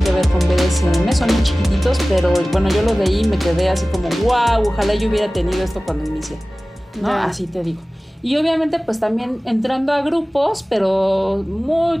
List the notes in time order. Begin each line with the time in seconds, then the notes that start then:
Already playing: D3 F3 D4 F4 A4 C5
0.06 C2, snare, closed hi-hat, ride
0.21 D2 D3 D4 F4, kick, closed hi-hat, ride
0.26 C5
0.41 closed hi-hat, ride
0.50 snare
0.58 snare, closed hi-hat, ride
0.68 snare
0.76 closed hi-hat, ride
0.84 D3 D4 F4 C5
0.94 A1, closed hi-hat, ride
1.12 D2, kick, closed hi-hat, ride
1.20 D3 D4 F4 C5, snare
1.28 C2 D3 D4 F4 A4, snare, closed hi-hat, open hi-hat
1.39 kick
1.47 F2, snare, closed hi-hat, ride
1.56 snare
1.62 D2 D3 C4 D4 F4, kick, closed hi-hat, ride
1.67 C5
1.74 snare
1.82 snare, closed hi-hat, ride
1.92 snare
2.00 snare, closed hi-hat, ride
2.09 ride
2.18 closed hi-hat, ride
2.26 D3 D4 F4 C5
2.35 closed hi-hat, ride
2.45 ride
2.53 D2, kick, closed hi-hat, ride
2.61 D3 D4 F4 C5
2.69 D3 D4 F4 A4, snare, closed hi-hat, ride
2.80 kick, snare
2.88 C2, snare, closed hi-hat, ride
3.04 D2 D3 D4 F4, kick, closed hi-hat, ride
3.08 C5
3.23 closed hi-hat, ride
3.33 snare
3.41 snare, closed hi-hat, ride
3.51 snare
3.59 closed hi-hat, ride
3.67 D3 D4 F4 C5
3.76 closed hi-hat, ride
3.94 D1, kick, closed hi-hat, ride
4.02 D3 D4 F4 C5, snare
4.11 D3 D4 F4 A4, snare, closed hi-hat, open hi-hat
4.21 kick
4.29 snare, closed hi-hat, ride
4.39 snare
4.45 A1 G3 A3 C#4 G4 A#4 A#5, kick, closed hi-hat
4.49 C#5
4.65 closed hi-hat
4.82 snare, closed hi-hat
5.00 closed hi-hat
5.08 A3 G4 A#4 C#5
5.17 closed hi-hat
5.35 A1, kick, closed hi-hat
5.44 A3 G4 A#4 C#5
5.52 A3 G4 A#4 C#5, snare, closed hi-hat
5.62 kick
5.70 G1, closed hi-hat
5.86 A1 A3 G4 A#4, kick, closed hi-hat
5.91 C#5
6.06 closed hi-hat
6.23 snare, closed hi-hat
6.41 closed hi-hat
6.49 A3 G4 A#4 C#5
6.58 E1, closed hi-hat
6.76 A1, kick, closed hi-hat
6.85 A3 G4 A#4 C#5
6.93 G1 A3 G4 A#4 C#5, snare, closed hi-hat
7.03 kick
7.11 C#2, closed hi-hat
7.27 A1 A3 G4 A#4, kick, closed hi-hat
7.32 C#5
7.47 closed hi-hat
7.65 snare, closed hi-hat
7.82 closed hi-hat
7.90 A3 G4 A#4 C#5
8.00 closed hi-hat
8.18 A1, kick, closed hi-hat
8.26 A3 G4 A#4 C#5
8.34 A3 G4 A#4, snare, closed hi-hat
8.45 kick
8.53 G1, closed hi-hat
8.68 A1 A3 G4 A#4, kick, closed hi-hat
8.73 C#5
8.88 closed hi-hat
9.06 snare, closed hi-hat
9.23 closed hi-hat
9.32 A3 G4 A#4 C#5
9.41 closed hi-hat
9.59 E1, kick, snare, closed hi-hat
9.76 snare, closed hi-hat
9.86 kick
9.93 A3 G4 A#4 C#5, closed hi-hat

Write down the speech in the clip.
que ver con BDSM. Son muy chiquititos, pero bueno, yo los leí y me quedé así como, wow, ojalá yo hubiera tenido esto cuando inicié. ¿no? Así te digo. Y obviamente pues también entrando a grupos, pero muy